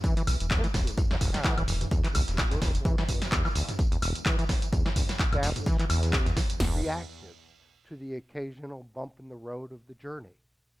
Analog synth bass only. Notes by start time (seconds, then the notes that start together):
0.27 B1
0.40 E1
0.74 E1
1.21 E1
1.58 D1
1.68 E1
2.15 B1
2.28 E1
2.62 E1
6.60 E1